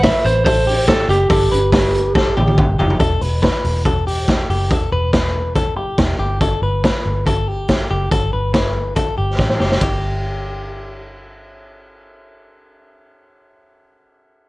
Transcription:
0.03 clean electric guitar B4, lead electric guitar E5, kick, snare, hi-hat pedal, open hi-hat
0.24 fingered electric bass A1, lead electric guitar C5, hi-hat pedal, open hi-hat
0.45 clean electric guitar A4, lead electric guitar C5, kick, hi-hat pedal, open hi-hat
0.67 clean electric guitar G4, hi-hat pedal, open hi-hat
0.88 lead electric guitar A4, kick, snare, hi-hat pedal, open hi-hat
1.08 fingered electric bass F#1, clean electric guitar G4, lead electric guitar G4, hi-hat pedal, open hi-hat
1.30 fingered electric bass G1, clean electric guitar A4, kick, hi-hat pedal, open hi-hat
1.51 fingered electric bass G1, clean electric guitar B4, hi-hat pedal, open hi-hat
1.73 clean electric guitar B4, kick, snare, hi-hat pedal, open hi-hat
1.94 hi-hat pedal, open hi-hat
2.15 clean electric guitar A4, kick, snare
2.37 fingered electric bass A1, clean electric guitar G4, high tom
2.47 high tom
2.58 fingered electric bass G1, kick, mid tom
2.79 fingered electric bass F#1, clean electric guitar G4, floor tom
2.90 floor tom
3.00 fingered electric bass E1, clean electric guitar A4, kick, closed hi-hat
3.21 fingered electric bass E1, clean electric guitar B4, open hi-hat
3.42 clean electric guitar B4, kick, snare, closed hi-hat
3.64 fingered electric bass E1, open hi-hat
3.85 clean electric guitar A4, kick, closed hi-hat
4.07 clean electric guitar G4, open hi-hat
4.28 kick, snare, closed hi-hat
4.49 fingered electric bass F#1, clean electric guitar G4, open hi-hat
4.70 fingered electric bass E1, clean electric guitar A4, kick, closed hi-hat
4.92 fingered electric bass E1, clean electric guitar B4
5.13 clean electric guitar B4, kick, snare, closed hi-hat
5.56 clean electric guitar A4, kick, closed hi-hat
5.76 fingered electric bass F#1, clean electric guitar G4
5.98 fingered electric bass E1, kick, snare, closed hi-hat
6.19 fingered electric bass G1, clean electric guitar G4
6.41 clean electric guitar A4, kick, closed hi-hat
6.62 fingered electric bass G1, clean electric guitar B4
6.84 clean electric guitar B4, kick, snare, closed hi-hat
7.05 fingered electric bass G1
7.27 clean electric guitar A4, kick, closed hi-hat
7.48 clean electric guitar G4
7.68 kick, snare, closed hi-hat
7.91 fingered electric bass F#1, clean electric guitar G4
8.11 fingered electric bass G1, clean electric guitar A4, kick, closed hi-hat
8.33 fingered electric bass G1, clean electric guitar B4
8.54 clean electric guitar B4, kick, snare, closed hi-hat
8.96 clean electric guitar A4, kick, closed hi-hat
9.18 fingered electric bass G1, clean electric guitar G4
9.39 fingered electric bass A1, kick, snare
9.49 snare
9.60 fingered electric bass F#1, clean electric guitar G4, snare
9.71 snare
9.81 fingered electric bass G1, clean electric guitar G4, kick, ride

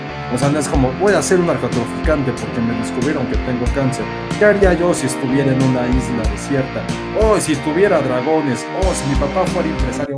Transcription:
Already playing: tonewheel organ A3 D4 F#4 A4, overdriven electric guitar D4
0.08 fingered electric bass D2, overdriven electric guitar D3 A3 D4 F#4
0.42 fingered electric bass F#2, overdriven electric guitar D3 A3 D4 F#4, snare, closed hi-hat
0.73 fingered electric bass F1, overdriven electric guitar F2 C3 F3 A3 C4 F4, tonewheel organ A3 C4 F4 A4, kick
1.07 fingered electric bass F1, overdriven electric guitar F2 C3 F3 A3 C4 F4, closed hi-hat
1.38 fingered electric bass F1, overdriven electric guitar F2 C3 F3 A3 C4 F4
1.72 fingered electric bass F1, overdriven electric guitar F2 C3 F3 A3 C4 F4, snare, closed hi-hat
2.04 fingered electric bass F1, overdriven electric guitar F2 C3 F3 A3 C4 F4, kick
2.37 fingered electric bass D#2, overdriven electric guitar F2 C3 F3 A3 C4 F4, closed hi-hat
2.70 fingered electric bass F1, overdriven electric guitar F2 C3 F3 A3 C4 F4
3.01 fingered electric bass F1, overdriven electric guitar F2 C3 F3 A3 C4 F4, snare, closed hi-hat
3.33 fingered electric bass F1, overdriven electric guitar F2 C3 F3 A3 C4 F4, kick
3.64 fingered electric bass A#1, overdriven electric guitar A#2 D3 F3 A#3 D4 F4, tonewheel organ C4 D4 F4 A#4, kick, closed hi-hat
3.99 fingered electric bass A#1, overdriven electric guitar A#2 D3 F3 A#3 D4 F4
4.31 fingered electric bass A#1, overdriven electric guitar A#2 D3 F3 A#3 D4 F4, snare, closed hi-hat
4.63 fingered electric bass D#2, overdriven electric guitar D#3 A#3 D#4 G4, tonewheel organ A#3 D#4 G4 A#4, kick
4.96 fingered electric bass C3, overdriven electric guitar D#3 A#3 D#4 G4, closed hi-hat
5.28 fingered electric bass D#2, overdriven electric guitar D#3 A#3 D#4 G4
5.60 fingered electric bass D#2, overdriven electric guitar D#3 A#3 D#4 G4, snare, closed hi-hat
5.92 fingered electric bass C2, overdriven electric guitar D#3 A#3 D#4 G4, kick
6.23 fingered electric bass A#1, overdriven electric guitar A#2 F3 A#3 D4 F4, tonewheel organ C4 D4 F4 A#4, kick, closed hi-hat
6.58 fingered electric bass A#1, overdriven electric guitar A#2 F3 A#3 D4 F4
6.88 fingered electric bass A#1, overdriven electric guitar A#2 F3 A#3 D4 F4, snare, closed hi-hat
7.22 fingered electric bass A#1, overdriven electric guitar A#2 F3 A#3 D4 F4, kick
7.52 fingered electric bass D#2, overdriven electric guitar D#3 A#3 D#4 G4, tonewheel organ A#3 D#4 G4 A#4, closed hi-hat
7.86 fingered electric bass A#1, overdriven electric guitar D#3 A#3 D#4 G4
8.18 overdriven electric guitar D#3 A#3 D#4 G4
8.50 overdriven electric guitar D#3 A#3 D#4 G4
8.82 fingered electric bass C2, overdriven electric guitar C3 G3 C4 D#4 G4, tonewheel organ C4 D#4 G4, upright piano C5 D#5 G5, kick, crash
8.86 overdriven electric guitar D#4, tonewheel organ C5
9.15 fingered electric bass C2, kick, ride
9.30 overdriven electric guitar C4 D#4 G4
9.35 overdriven electric guitar G3
9.47 fingered electric bass C2, overdriven electric guitar C3 G3 C4 D#4 G4, snare, ride
9.64 overdriven electric guitar C4 D#4 G4
9.79 fingered electric bass A1, overdriven electric guitar C3 G3 C4 D#4, kick, ride
9.95 muted overdriven electric guitar stroke

